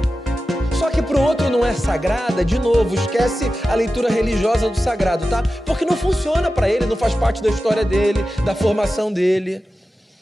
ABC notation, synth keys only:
X:1
M:4/4
L:1/8
Q:1/4=133
K:Bbdor
V:1 name="Synth keys"
[DFBc] [DFBc] [DFBc] [DFBc] [DFBc] [DFBe] [DFBe] [DFBc] | [DGBd] [DGBd] [DGBd] [DGBd] [DGBe] [DGBdb] [DGBcg] [DGBde] | [FAe] [FAe] [FAe] [FAe] [FAe] [FAe] [FAe] [FGe]- | [FGe] [FGc] [FGe] [FGe] [FGe] [FGe] [FGe] [DBc]- |
[DBc] [DBc] [DBe] [DBc] [DBc] [DBc] [DBc] [DBc] |]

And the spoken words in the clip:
Só que para o outro não é sagrada, de novo, esquece a leitura religiosa do sagrado, tá? Porque não funciona para ele, não faz parte da história dele, da formação dele.